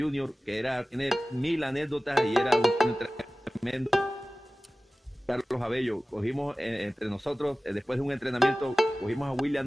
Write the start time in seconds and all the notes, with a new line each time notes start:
1.11 A#4
2.17 A4
2.36 G4
2.52 A4
2.64 A#4
2.80 A4
3.93 G4
8.42 G4
8.78 A4